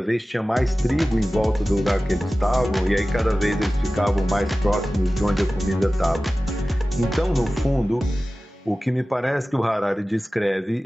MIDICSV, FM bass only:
0, 0, Header, 1, 2, 480
1, 0, Start_track
1, 0, Key_signature, 3, "minor"
1, 0, Tempo, 437956
1, 620, Time_signature, 4, 2, 24, 8
1, 11343, End_track
2, 0, Start_track
2, 0, Title_t, "FM bass"
2, 0, Program_c, 0, 39
2, 859, Note_on_c, 0, 30, 102
2, 951, Note_off_c, 0, 30, 0
2, 982, Note_on_c, 0, 37, 97
2, 1071, Note_off_c, 0, 37, 0
2, 1221, Note_on_c, 0, 30, 96
2, 1310, Note_off_c, 0, 30, 0
2, 1461, Note_on_c, 0, 30, 87
2, 1550, Note_off_c, 0, 30, 0
2, 1820, Note_on_c, 0, 30, 88
2, 1911, Note_off_c, 0, 30, 0
2, 1941, Note_on_c, 0, 30, 87
2, 2030, Note_off_c, 0, 30, 0
2, 2179, Note_on_c, 0, 30, 102
2, 2269, Note_off_c, 0, 30, 0
2, 2298, Note_on_c, 0, 37, 85
2, 2390, Note_off_c, 0, 37, 0
2, 2420, Note_on_c, 0, 42, 95
2, 2510, Note_off_c, 0, 42, 0
2, 2778, Note_on_c, 0, 30, 100
2, 2870, Note_off_c, 0, 30, 0
2, 2900, Note_on_c, 0, 37, 95
2, 2990, Note_off_c, 0, 37, 0
2, 3140, Note_on_c, 0, 30, 100
2, 3230, Note_off_c, 0, 30, 0
2, 3380, Note_on_c, 0, 30, 87
2, 3470, Note_off_c, 0, 30, 0
2, 3738, Note_on_c, 0, 30, 85
2, 3830, Note_off_c, 0, 30, 0
2, 3859, Note_on_c, 0, 30, 86
2, 3950, Note_off_c, 0, 30, 0
2, 4101, Note_on_c, 0, 30, 107
2, 4191, Note_off_c, 0, 30, 0
2, 4219, Note_on_c, 0, 37, 84
2, 4310, Note_off_c, 0, 37, 0
2, 4340, Note_on_c, 0, 42, 98
2, 4430, Note_off_c, 0, 42, 0
2, 4700, Note_on_c, 0, 30, 103
2, 4791, Note_off_c, 0, 30, 0
2, 4821, Note_on_c, 0, 37, 98
2, 4910, Note_off_c, 0, 37, 0
2, 5062, Note_on_c, 0, 30, 97
2, 5151, Note_off_c, 0, 30, 0
2, 5301, Note_on_c, 0, 30, 87
2, 5391, Note_off_c, 0, 30, 0
2, 5661, Note_on_c, 0, 30, 86
2, 5751, Note_off_c, 0, 30, 0
2, 5782, Note_on_c, 0, 30, 89
2, 5871, Note_off_c, 0, 30, 0
2, 6021, Note_on_c, 0, 30, 106
2, 6110, Note_off_c, 0, 30, 0
2, 6139, Note_on_c, 0, 37, 84
2, 6231, Note_off_c, 0, 37, 0
2, 6261, Note_on_c, 0, 42, 95
2, 6350, Note_off_c, 0, 42, 0
2, 6619, Note_on_c, 0, 30, 102
2, 6711, Note_off_c, 0, 30, 0
2, 6741, Note_on_c, 0, 37, 95
2, 6830, Note_off_c, 0, 37, 0
2, 6982, Note_on_c, 0, 30, 97
2, 7071, Note_off_c, 0, 30, 0
2, 7221, Note_on_c, 0, 30, 84
2, 7311, Note_off_c, 0, 30, 0
2, 7580, Note_on_c, 0, 30, 87
2, 7671, Note_off_c, 0, 30, 0
2, 7701, Note_on_c, 0, 30, 89
2, 7790, Note_off_c, 0, 30, 0
2, 8060, Note_on_c, 0, 28, 94
2, 8151, Note_off_c, 0, 28, 0
2, 8180, Note_on_c, 0, 30, 107
2, 8270, Note_off_c, 0, 30, 0
2, 8779, Note_on_c, 0, 30, 96
2, 9003, Note_off_c, 0, 30, 0
2, 11343, End_track
0, 0, End_of_file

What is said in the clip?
vez tinha mais trigo em volta do lugar que eles estavam, e aí cada vez eles ficavam mais próximos de onde a comida estava. Então, no fundo, o que me parece que o Harari descreve